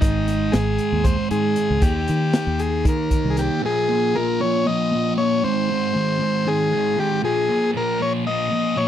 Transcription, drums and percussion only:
0.02 kick, closed hi-hat
0.28 snare, closed hi-hat
0.53 snare, closed hi-hat
0.78 closed hi-hat
1.04 kick, closed hi-hat
1.31 closed hi-hat
1.56 closed hi-hat
1.82 kick, closed hi-hat
2.08 closed hi-hat
2.33 snare, closed hi-hat
2.59 closed hi-hat
2.85 kick, closed hi-hat
3.11 kick, closed hi-hat
3.37 snare, closed hi-hat

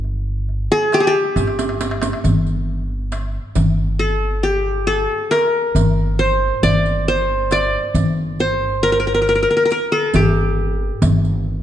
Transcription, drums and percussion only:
0.04 darbuka ka
0.49 darbuka ka
0.92 riq, darbuka tek
1.36 riq, darbuka tek
1.47 darbuka ka
1.59 riq, darbuka tek
1.69 darbuka ka
1.81 riq, darbuka tek
1.91 darbuka ka
2.02 riq, darbuka tek
2.13 darbuka ka
2.24 riq, darbuka dum
2.47 riq
3.12 riq, darbuka tek
3.55 riq, darbuka dum
4.00 riq
4.44 riq
4.88 riq
5.32 riq, darbuka tek
5.76 riq, darbuka dum
6.63 riq, darbuka dum
6.86 riq
7.51 riq, darbuka tek
7.95 riq, darbuka dum
8.39 riq
8.83 riq
9.27 riq
9.70 riq
10.14 riq, darbuka dum
11.02 riq, darbuka dum
11.25 riq

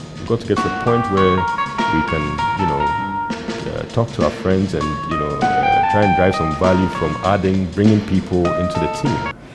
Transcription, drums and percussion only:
0.15 snare, closed hi-hat
0.26 kick, closed hi-hat
0.45 closed hi-hat
0.56 snare, closed hi-hat
0.87 closed hi-hat
1.05 closed hi-hat
1.17 kick, closed hi-hat
1.48 closed hi-hat
1.66 snare, closed hi-hat
1.79 snare, closed hi-hat
2.08 kick, open hi-hat
2.27 closed hi-hat
2.38 closed hi-hat
2.57 snare, closed hi-hat
2.68 kick, closed hi-hat
2.87 closed hi-hat
3.30 snare
3.48 snare
3.60 kick, closed hi-hat
3.77 closed hi-hat
3.90 closed hi-hat
4.08 snare, closed hi-hat
4.21 snare, closed hi-hat
4.50 kick, open hi-hat
4.69 closed hi-hat
4.81 closed hi-hat
5.11 kick, closed hi-hat
5.30 closed hi-hat
5.41 snare, closed hi-hat
5.72 closed hi-hat
5.90 closed hi-hat
6.02 kick, closed hi-hat
6.33 closed hi-hat
6.51 snare, closed hi-hat
6.64 snare, closed hi-hat
6.82 closed hi-hat
6.93 kick, open hi-hat
7.12 closed hi-hat
7.24 closed hi-hat
7.43 snare, closed hi-hat
7.54 kick, closed hi-hat
7.72 closed hi-hat
7.84 snare, closed hi-hat
8.15 closed hi-hat
8.33 closed hi-hat
8.45 kick, closed hi-hat
8.64 closed hi-hat
8.75 closed hi-hat
8.93 closed hi-hat
9.06 snare, closed hi-hat

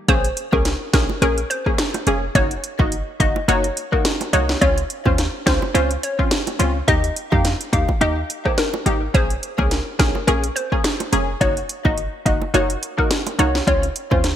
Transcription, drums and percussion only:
0.08 kick, closed hi-hat
0.24 closed hi-hat
0.37 closed hi-hat
0.53 kick, high bongo
0.65 snare, closed hi-hat
0.94 kick, snare, closed hi-hat
1.09 high bongo
1.22 closed hi-hat, high bongo
1.38 closed hi-hat
1.51 closed hi-hat
1.66 kick
1.78 snare, closed hi-hat
1.94 closed hi-hat, high bongo
2.07 closed hi-hat, low bongo
2.35 kick, closed hi-hat
2.51 closed hi-hat
2.64 closed hi-hat
2.79 kick, high bongo
2.92 closed hi-hat
3.20 kick, closed hi-hat
3.36 high bongo
3.49 closed hi-hat, high bongo
3.64 closed hi-hat
3.77 closed hi-hat
3.93 kick
4.05 snare, closed hi-hat
4.21 closed hi-hat, high bongo
4.33 closed hi-hat, low bongo
4.49 snare
4.62 kick, closed hi-hat
4.78 closed hi-hat
4.90 closed hi-hat
5.05 kick, high bongo
5.18 snare, closed hi-hat
5.47 kick, snare, closed hi-hat
5.62 high bongo
5.75 closed hi-hat, high bongo
5.91 closed hi-hat
6.03 closed hi-hat
6.19 kick
6.31 snare, closed hi-hat
6.47 closed hi-hat, high bongo
6.60 closed hi-hat, low bongo
6.88 kick, closed hi-hat
7.04 closed hi-hat
7.16 closed hi-hat
7.32 kick, high bongo
7.45 snare, closed hi-hat
7.61 closed hi-hat
7.73 kick, closed hi-hat
7.89 kick, high bongo
8.01 closed hi-hat, high bongo
8.30 closed hi-hat
8.45 kick, cross-stick
8.58 snare, closed hi-hat
8.74 high bongo
8.86 closed hi-hat, low bongo
9.14 kick, closed hi-hat
9.30 closed hi-hat
9.43 closed hi-hat
9.58 kick, high bongo
9.71 snare, closed hi-hat
10.00 kick, snare, closed hi-hat
10.15 high bongo
10.28 closed hi-hat, high bongo
10.44 closed hi-hat
10.56 closed hi-hat
10.72 kick
10.84 snare, closed hi-hat
11.00 closed hi-hat, high bongo
11.13 closed hi-hat, low bongo
11.41 kick, closed hi-hat
11.57 closed hi-hat
11.69 closed hi-hat
11.85 kick, high bongo
11.98 closed hi-hat
12.26 kick, closed hi-hat
12.42 high bongo
12.54 closed hi-hat, high bongo
12.70 closed hi-hat
12.83 closed hi-hat
12.99 kick
13.11 snare, closed hi-hat
13.27 closed hi-hat, high bongo
13.39 closed hi-hat, low bongo
13.55 snare
13.67 kick, closed hi-hat
13.83 closed hi-hat
13.96 closed hi-hat
14.11 kick, high bongo
14.24 snare, closed hi-hat

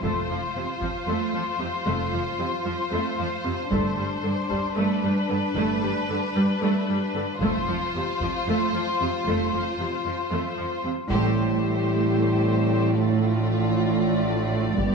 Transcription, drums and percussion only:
0.03 taiko
0.82 taiko
3.71 taiko
4.51 taiko
7.41 taiko
8.20 taiko
11.10 taiko
14.79 taiko

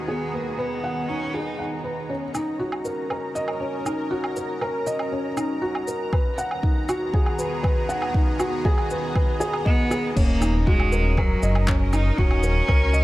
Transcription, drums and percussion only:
2.35 low woodblock, shaker
2.72 low woodblock
2.85 shaker
3.10 low woodblock
3.35 shaker
3.48 low woodblock
3.86 low woodblock, shaker
4.24 low woodblock
4.36 shaker
4.61 low woodblock
4.87 shaker
4.99 low woodblock
5.37 low woodblock, shaker
5.75 low woodblock
5.88 shaker
6.13 kick, low woodblock
6.38 shaker
6.51 low woodblock
6.63 kick
6.89 low woodblock, shaker
7.14 kick
7.26 low woodblock
7.39 shaker
7.64 kick, low woodblock
7.89 shaker
8.02 low woodblock
8.14 kick
8.40 low woodblock, shaker
8.65 kick
8.78 low woodblock
8.90 shaker
9.16 kick, low woodblock
9.41 shaker
9.53 low woodblock
9.66 kick
9.91 low woodblock, shaker
10.17 kick, crash
10.42 low woodblock, shaker
10.67 kick
10.80 low woodblock
10.92 shaker
11.17 kick, low woodblock
11.43 shaker
11.55 low woodblock
11.68 kick, clap
11.93 low woodblock, shaker
12.18 kick
12.31 low woodblock
12.43 shaker
12.68 kick, low woodblock
12.94 shaker

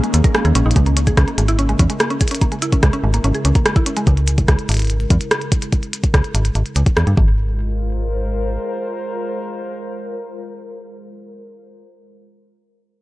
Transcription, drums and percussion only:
0.04 closed hi-hat
0.14 closed hi-hat
0.24 kick, closed hi-hat
0.35 cross-stick, closed hi-hat
0.45 closed hi-hat
0.55 closed hi-hat
0.71 closed hi-hat
0.76 kick, closed hi-hat
0.86 closed hi-hat
0.97 closed hi-hat
1.07 kick, closed hi-hat
1.17 kick, cross-stick, closed hi-hat
1.28 closed hi-hat
1.38 closed hi-hat
1.48 closed hi-hat
1.59 closed hi-hat
1.69 closed hi-hat
1.79 kick, closed hi-hat
1.90 closed hi-hat
2.00 cross-stick, closed hi-hat
2.10 closed hi-hat
2.21 kick, closed hi-hat
2.28 closed hi-hat
2.31 closed hi-hat
2.35 closed hi-hat
2.41 kick, closed hi-hat
2.52 closed hi-hat
2.62 closed hi-hat
2.72 kick, closed hi-hat
2.83 kick, cross-stick, closed hi-hat
2.93 closed hi-hat
3.14 closed hi-hat
3.24 closed hi-hat
3.35 closed hi-hat
3.45 closed hi-hat
3.55 kick, closed hi-hat
3.66 cross-stick, closed hi-hat
3.76 kick, closed hi-hat
3.86 closed hi-hat
3.97 closed hi-hat
4.07 kick, closed hi-hat
4.17 closed hi-hat
4.28 closed hi-hat
4.38 kick, closed hi-hat
4.48 kick, cross-stick, closed hi-hat
4.59 closed hi-hat
4.69 closed hi-hat
4.72 closed hi-hat
4.74 closed hi-hat
4.77 closed hi-hat
4.79 closed hi-hat
4.82 closed hi-hat
4.85 closed hi-hat
4.87 closed hi-hat
4.90 closed hi-hat
5.00 closed hi-hat
5.10 kick, closed hi-hat
5.21 closed hi-hat
5.31 cross-stick, closed hi-hat
5.42 closed hi-hat
5.52 kick, closed hi-hat
5.62 closed hi-hat
5.72 kick, closed hi-hat
5.83 closed hi-hat
5.93 closed hi-hat
6.04 kick, closed hi-hat
6.14 kick, cross-stick, closed hi-hat
6.24 closed hi-hat
6.35 closed hi-hat
6.45 closed hi-hat
6.55 closed hi-hat
6.66 closed hi-hat
6.76 closed hi-hat
6.86 kick, closed hi-hat
6.97 cross-stick, closed hi-hat
7.07 closed hi-hat
7.17 kick

